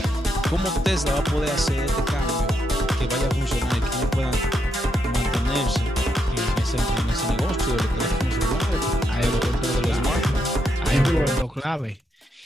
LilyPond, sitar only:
\new Staff \with { instrumentName = "Sitar" } { \time 4/4 \key e \phrygian \tempo 4 = 147 a16 r16 g8 r16 e8 r16 a16 r16 g16 r16 g16 r16 e16 r16 | b16 r16 a8 r16 e8 r16 b16 r16 a16 r16 a16 r16 f16 r16 | c'16 r16 c'8 r16 g8 r16 c'16 r16 b16 r16 b16 r16 g16 r16 | c'16 r16 c'8 r16 g8 r16 c'16 r16 b16 r16 a16 r16 f16 r16 |
a16 r16 g8 r16 e8 r16 a16 r16 g16 r16 g16 r16 e16 r16 | b16 r16 a8 r16 e8 r16 b16 r16 a16 r16 a16 r16 f16 r16 | c'16 r16 c'8 r16 g8 r16 c'16 r16 b16 r16 b16 r16 g16 r16 | }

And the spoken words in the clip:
¿cómo Tesla va a poder hacer este cambio que vaya a funcionar y que ellos puedan mantenerse en ese, en ese negocio de los teléfonos celulares, porque hay de, un los, smartphones. Hay un punto clave.